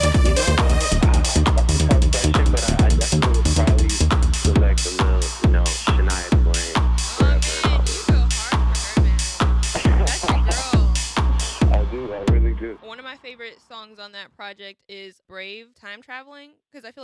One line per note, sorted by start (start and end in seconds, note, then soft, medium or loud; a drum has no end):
0.03 0.11 D#2 medium
0.03 closed hi-hat medium
0.14 0.30 D5 medium
0.14 kick loud
0.14 closed hi-hat medium
0.25 0.33 D#2 medium
0.25 closed hi-hat medium
0.36 0.52 C5 medium
0.36 open hi-hat loud
0.48 0.55 D#2 medium
0.48 closed hi-hat medium
0.58 0.90 D#5 loud
0.58 kick loud
0.58 clap loud
0.58 closed hi-hat medium
0.69 0.77 D#2 medium
0.69 closed hi-hat medium
0.81 open hi-hat medium
0.92 0.99 D#1 medium
0.92 closed hi-hat medium
1.03 kick loud
1.03 closed hi-hat medium
1.14 1.21 D#2 medium
1.14 closed hi-hat medium
1.25 open hi-hat loud
1.36 1.43 D#2 medium
1.36 closed hi-hat medium
1.47 kick loud
1.47 clap loud
1.47 closed hi-hat medium
1.58 closed hi-hat medium
1.69 1.76 D#2 medium
1.69 open hi-hat medium
1.80 1.87 D#2 medium
1.80 closed hi-hat medium
1.91 kick loud
1.91 closed hi-hat medium
2.02 2.09 D#2 medium
2.02 closed hi-hat medium
2.13 open hi-hat loud
2.24 2.31 D#2 medium
2.24 closed hi-hat medium
2.35 kick loud
2.35 clap loud
2.35 closed hi-hat medium
2.46 2.53 D#2 medium
2.46 closed hi-hat medium
2.57 open hi-hat loud
2.68 2.76 D#1 medium
2.68 closed hi-hat medium
2.79 kick loud
2.79 closed hi-hat medium
2.90 2.98 D#2 medium
2.90 closed hi-hat medium
3.01 open hi-hat loud
3.12 3.20 D#2 medium
3.12 closed hi-hat medium
3.23 kick loud
3.23 clap loud
3.23 closed hi-hat medium
3.34 closed hi-hat medium
3.45 3.53 D#2 medium
3.45 open hi-hat loud
3.56 3.64 D#2 medium
3.56 closed hi-hat medium
3.67 kick loud
3.67 closed hi-hat medium
3.78 3.86 D#2 medium
3.78 closed hi-hat medium
3.89 open hi-hat loud
4.00 4.08 D#2 medium
4.00 closed hi-hat medium
4.11 kick loud
4.11 clap loud
4.11 closed hi-hat medium
4.22 4.30 D#2 medium
4.22 closed hi-hat medium
4.34 open hi-hat medium
4.45 4.52 D#2 medium
4.45 closed hi-hat medium
4.56 kick loud
4.78 open hi-hat loud
5.00 kick loud
5.00 clap loud
5.22 open hi-hat medium
5.44 kick loud
5.66 open hi-hat loud
5.88 kick loud
5.88 clap loud
6.10 open hi-hat medium
6.32 kick loud
6.54 open hi-hat loud
6.76 kick loud
6.76 clap loud
6.98 open hi-hat medium
7.20 kick loud
7.42 open hi-hat loud
7.64 kick loud
7.64 clap loud
7.87 open hi-hat medium
8.09 kick loud
8.31 open hi-hat loud
8.53 kick loud
8.53 clap loud
8.75 open hi-hat medium
8.97 kick loud
9.19 open hi-hat loud
9.41 kick loud
9.41 clap loud
9.63 open hi-hat medium
9.85 kick loud
10.07 open hi-hat loud
10.29 kick loud
10.29 clap loud
10.51 open hi-hat medium
10.73 kick loud
10.95 open hi-hat medium
11.17 kick loud
11.17 clap loud
11.40 open hi-hat medium
11.61 kick loud
12.28 kick loud